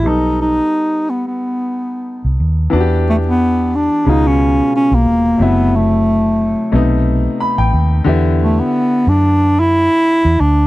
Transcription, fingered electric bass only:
X:1
M:4/4
L:1/16
Q:"Swing 16ths" 1/4=90
K:Em
V:1 name="Fingered electric bass" clef=bass
B,,,4 z8 z C,, ^D,,2 | E,,6- E,, z ^C,,4 z B,,, ^D,,,2 | F,,,6- F,,, z B,,,4 z A,,, ^D,,2 | E,,4 z2 F,,4- F,, z2 E,, D,,2 |]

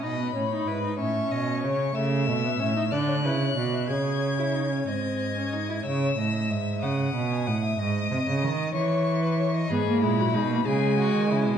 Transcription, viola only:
X:1
M:6/8
L:1/16
Q:3/8=62
K:A
V:1 name="Viola"
^D B, C D E D C6 | [K:C#m] A,3 B, C D =D2 E2 F2 | G3 E D C ^B,3 C D E | z12 |
z12 | B, ^A, G, F, G, A, G,6 |]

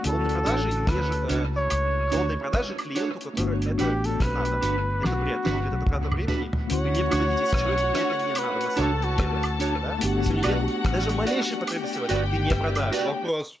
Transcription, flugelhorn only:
X:1
M:4/4
L:1/16
Q:"Swing 16ths" 1/4=72
K:D
V:1 name="Flugelhorn"
A4 B2 z c6 z3 | z2 G A B4 F6 z2 | c8 B2 A F3 z2 | z16 |]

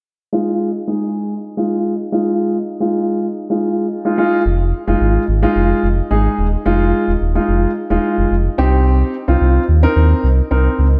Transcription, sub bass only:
X:1
M:4/4
L:1/16
Q:1/4=109
K:Fm
V:1 name="Sub bass" clef=bass
z16 | z16 | F,,,3 F,,, A,,,2 A,,,2 F,,,2 F,,,2 A,,,2 E,,,2 | F,,,3 E,,, E,,,2 F,,,2 z E,,, z F,,, F,,,2 C,,2- |
C,,3 C,, C,,2 E,,2 E,,2 C,,2 C,,2 D,,2 |]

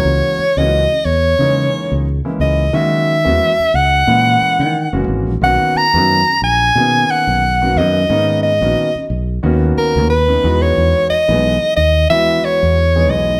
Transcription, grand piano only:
X:1
M:4/4
L:1/16
Q:"Swing 16ths" 1/4=90
K:F#mix
V:1 name="Grand piano"
[E,G,A,CF]2 z [E,G,A,CF]2 [CE] z2 [E,G,A,CD]4 z [E,G,A,CE]2 z | [F,G,A,CF]2 z [E,G,A,CF]2 [CF] z2 [E,G,A,CE]4 z [E,G,A,CF]2 z | [D,A,B,CF]2 z [D,A,B,CF]2 [CG] z2 [D,A,B,CG]4 z [D,A,B,CF]2 z | [D,A,B,CD]2 z [D,A,B,CF]2 [CF] z2 [D,A,B,CF]4 z [D,A,B,CD] [E,G,B,DF]2- |
[E,G,B,DF]2 z [E,G,B,DG]2 [DG] z2 [E,G,B,EF]4 z [E,G,B,DG]2 z |]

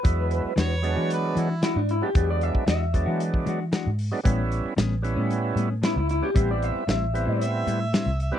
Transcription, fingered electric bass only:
X:1
M:4/4
L:1/16
Q:1/4=114
K:A
V:1 name="Fingered electric bass" clef=bass
E,,3 z E,,3 E,3 E,2 z G,,2 z | E,,3 z E,,3 E,3 E,2 z G,,2 z | A,,,3 z A,,,3 A,,3 A,,2 z C,,2 z | A,,,3 z A,,,3 A,,3 A,,2 z =C,,2 z |]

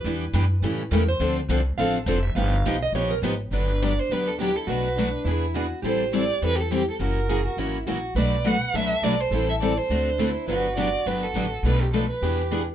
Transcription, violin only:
X:1
M:4/4
L:1/16
Q:"Swing" 1/4=207
K:Gmix
V:1 name="Violin"
z16 | z16 | z16 | [K:G] B4 d2 c2 B2 A2 G2 A2 |
B8 z8 | c4 d4 B3/2 G/2 A2 G2 A2 | ^A8 z8 | d4 f4 e4 d2 c2- |
c2 e2 d2 c8 z2 | B4 d4 B2 A4 z2 | B2 G2 A2 B6 z4 |]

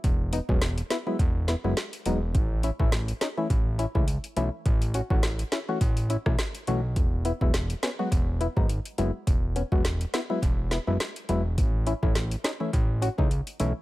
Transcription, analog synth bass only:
X:1
M:4/4
L:1/16
Q:"Swing 16ths" 1/4=104
K:E
V:1 name="Analog synth bass" clef=bass
E,,,3 E,,,3 z2 E,,,3 F,,, z2 E,,,2 | A,,,3 A,,,3 z2 A,,,3 C,,2 z B,,, z | A,,,3 A,,,3 z2 A,,,3 B,,, z2 B,,,2 | E,,,3 E,,,3 z2 E,,,3 G,,,2 z F,,, z |
E,,,3 E,,,3 z2 E,,,3 F,,, z2 E,,,2 | A,,,3 A,,,3 z2 A,,,3 C,,2 z B,,, z |]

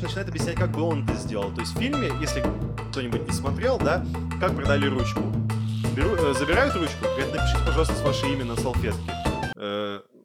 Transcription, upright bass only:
X:1
M:4/4
L:1/8
Q:1/4=176
K:Am
V:1 name="Upright bass" clef=bass
A,,,3 A,,3 E,,2- | E,,3 B,,,3 A,,,2- | A,,,3 E,,3 E,,2- | E,,3 ^G,,2 G,, A,,2- |
A,,3 E,,3 E,,2- | E,,3 B,,,3 A,,,2- | A,,,3 E,,3 E,,2 |]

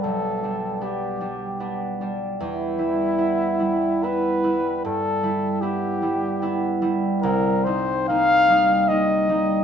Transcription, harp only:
X:1
M:3/4
L:1/8
Q:1/4=75
K:Em
V:1 name="Harp"
[B,,,G,B,D] [G,D] [B,D] [G,D] [B,D] [G,D] | E,, [G,E] [B,E] [G,E] [B,E] [G,E] | G,, [G,E] [B,E] [G,E] [B,E] [G,E] | [K:Cdor] C,, [G,E] [B,E] [G,E] [B,E] [G,E] |]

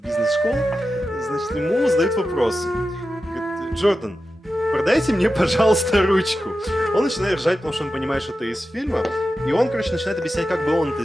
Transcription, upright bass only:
X:1
M:9/8
L:1/8
Q:3/8=82
K:none
V:1 name="Upright bass" clef=bass
E,,2 B,,,2 E,,2 E,,3 | E,,2 B,,,2 E,,2 E,,3 | E,,2 B,,,2 E,,2 E,,3 | E,,2 B,,,2 E,,2 E,,3 |
E,,2 B,,,2 E,,2 E,,3 |]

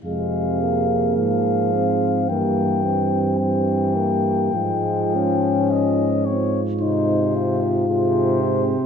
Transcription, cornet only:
X:1
M:4/4
L:1/8
Q:1/4=54
K:Fm
V:1 name="Cornet"
f2 f2 g2 g2- | g2 e d c2 c2 |]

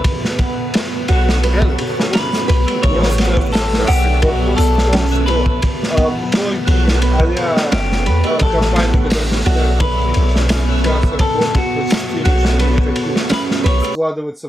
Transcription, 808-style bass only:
X:1
M:4/4
L:1/8
Q:1/4=86
K:Glyd
V:1 name="808-style bass" clef=bass
z3 B,,,2 z2 B,,, | A,,,3 B,,,2 B,,,3 | z3 B,,,2 z F,,, E,, | A,,,3 B,,,2 B,,,3 |
z3 B,,,2 z2 B,,, |]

